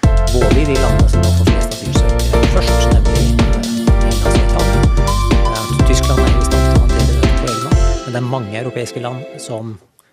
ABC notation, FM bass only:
X:1
M:4/4
L:1/16
Q:"Swing 16ths" 1/4=125
K:F
V:1 name="FM bass" clef=bass
F,,,3 F,,,3 F,,,3 F,,3 F,,, z3 | B,,,3 B,,,3 B,,,3 B,,,3 B,,, z3 | G,,,3 G,,,3 G,,,3 G,,,3 G,,, z3 | C,,3 C,,3 C,,3 C,,3 C,, z3 |
F,,,2 z12 z2 |]